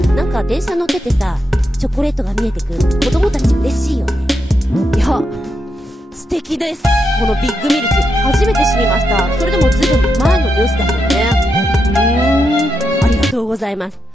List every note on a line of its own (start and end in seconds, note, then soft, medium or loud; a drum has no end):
0.00 0.65 F1 loud
0.00 2.74 F3 medium
0.00 2.76 C4 medium
0.00 kick loud
0.00 closed hi-hat soft
0.09 2.79 G#4 medium
0.68 cross-stick medium
0.68 closed hi-hat medium
0.89 snare loud
0.89 closed hi-hat medium
1.10 1.51 F1 loud
1.10 kick medium
1.10 closed hi-hat medium
1.21 closed hi-hat medium
1.53 2.77 F1 loud
1.53 kick loud
1.53 cross-stick medium
1.53 closed hi-hat medium
1.64 closed hi-hat medium
1.74 closed hi-hat medium
2.38 cross-stick medium
2.38 closed hi-hat medium
2.59 closed hi-hat medium
2.78 3.11 F1 loud
2.78 3.43 F3 medium
2.78 3.44 C4 soft
2.78 kick medium
2.78 closed hi-hat medium
2.83 3.46 G#4 medium
2.91 closed hi-hat medium
3.02 snare loud
3.12 3.43 F1 loud
3.12 kick loud
3.12 closed hi-hat medium
3.23 cross-stick medium
3.34 closed hi-hat medium
3.39 4.67 C3 medium
3.39 closed hi-hat medium
3.44 4.47 C2 loud
3.44 4.70 A#3 medium
3.44 kick loud
3.44 closed hi-hat medium
3.50 4.72 E4 medium
3.50 closed hi-hat soft
4.08 cross-stick medium
4.08 closed hi-hat medium
4.29 snare loud
4.29 closed hi-hat medium
4.51 4.74 C2 loud
4.51 kick medium
4.51 closed hi-hat medium
4.61 closed hi-hat medium
4.70 5.13 C3 medium
4.70 4.84 G3 loud
4.70 5.15 A#3 soft
4.75 5.16 E4 medium
4.83 4.93 C2 loud
4.93 5.14 C2 loud
4.93 kick loud
4.93 cross-stick medium
4.93 closed hi-hat medium
5.04 closed hi-hat medium
5.09 6.79 C#3 medium
5.14 6.81 G#3 medium
5.20 6.84 F4 medium
6.85 7.46 F1 loud
6.85 10.22 F3 medium
6.85 10.22 G#3 medium
6.85 11.91 C4 medium
6.85 10.22 G#4 medium
6.85 7.87 F5 loud
6.85 7.05 G#5 loud
6.85 kick loud
6.85 closed hi-hat medium
6.85 crash loud
7.06 7.36 G5 medium
7.38 7.58 F5 medium
7.49 cross-stick medium
7.49 closed hi-hat medium
7.59 7.69 E5 medium
7.69 8.09 F5 loud
7.69 snare loud
7.69 closed hi-hat medium
7.91 8.32 F1 loud
7.91 8.51 G5 medium
7.91 kick medium
7.91 closed hi-hat medium
8.02 closed hi-hat medium
8.12 8.32 G5 medium
8.34 9.57 F1 loud
8.34 kick loud
8.34 cross-stick medium
8.34 closed hi-hat medium
8.44 closed hi-hat medium
8.55 9.79 F5 loud
8.55 8.75 G#5 loud
8.55 closed hi-hat medium
8.76 9.06 E5 medium
9.08 9.28 F5 medium
9.19 cross-stick medium
9.19 closed hi-hat medium
9.30 9.39 C#5 medium
9.40 9.80 C5 medium
9.40 closed hi-hat medium
9.61 9.92 F1 loud
9.61 kick medium
9.61 closed hi-hat medium
9.72 closed hi-hat medium
9.83 10.03 C5 medium
9.83 snare loud
9.93 10.24 F1 loud
9.93 kick loud
9.93 closed hi-hat medium
10.04 cross-stick medium
10.15 closed hi-hat medium
10.20 closed hi-hat medium
10.25 11.28 C2 loud
10.25 11.94 E3 medium
10.25 11.94 A#3 medium
10.25 11.94 G4 medium
10.25 11.28 E5 loud
10.25 10.45 G#5 medium
10.25 kick loud
10.25 closed hi-hat medium
10.31 closed hi-hat soft
10.46 10.76 G5 medium
10.79 10.98 F5 medium
10.89 cross-stick loud
10.89 closed hi-hat medium
11.00 11.10 E5 medium
11.10 11.50 F5 loud
11.10 snare loud
11.10 closed hi-hat medium
11.31 11.54 C2 loud
11.31 11.92 G5 medium
11.31 kick medium
11.31 closed hi-hat medium
11.42 closed hi-hat medium
11.53 11.65 G3 loud
11.53 11.73 G5 medium
11.63 11.74 C2 loud
11.74 12.46 C#2 loud
11.74 kick loud
11.74 cross-stick medium
11.74 closed hi-hat medium
11.85 closed hi-hat medium
11.95 13.31 F3 medium
11.95 13.31 G#3 medium
11.95 13.31 C#4 medium
11.95 13.31 G#4 medium
11.95 12.77 F5 loud
11.95 12.15 G#5 loud
11.95 closed hi-hat medium
12.17 12.47 E5 medium
12.49 12.69 F5 medium
12.59 closed hi-hat medium
12.70 12.80 E5 medium
12.80 13.20 C#5 medium
12.80 13.31 C#5 medium
12.80 closed hi-hat medium
13.02 13.25 C#2 loud
13.02 kick medium
13.02 closed hi-hat medium
13.12 closed hi-hat medium
13.23 13.31 G#2 loud
13.23 13.31 C#5 medium
13.23 snare loud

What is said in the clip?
なんか電車乗っててさ、チョコレートが見えてくるって子供たち嬉しいよね。いや、素敵です。このビッグミルチ、初めて知りました。それでもずいぶん前のニュースだもんね。うーん、ありがとうございます。